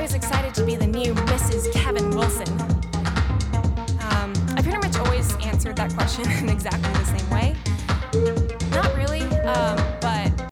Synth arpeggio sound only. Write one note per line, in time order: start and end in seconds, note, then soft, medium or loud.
0.23 0.28 A#3 medium
0.57 0.63 G#3 medium
0.93 1.01 C4 medium
1.17 1.22 A#3 medium
1.41 1.46 A#3 medium
1.75 1.81 G#3 medium
2.12 2.20 C4 medium
2.35 2.41 A#3 medium
2.59 2.64 A#3 medium
2.93 3.00 G#3 medium
3.30 3.38 C4 medium
3.53 3.59 A#3 medium
3.77 3.82 A#3 medium
4.11 4.18 G#3 medium
4.48 4.56 C4 medium
4.71 4.77 A#3 medium
4.95 5.00 A#3 medium
5.29 5.36 G#3 medium
5.66 5.74 C4 medium
5.77 5.83 A#4 loud
6.00 6.10 A#3 medium
6.13 6.18 C4 medium
6.24 6.33 G#3 medium
6.48 6.54 G#3 medium
6.84 6.92 C4 medium
7.08 7.13 A#3 medium
7.31 7.37 A#3 medium
7.66 7.72 G#3 medium
8.02 8.10 C4 medium
8.26 8.31 A#3 medium
8.49 8.55 A#3 medium
8.84 8.90 G#3 medium
9.20 9.28 C4 medium
9.44 9.49 A#3 medium
9.67 9.73 A#3 medium
10.02 10.08 G#3 medium
10.38 10.46 C4 medium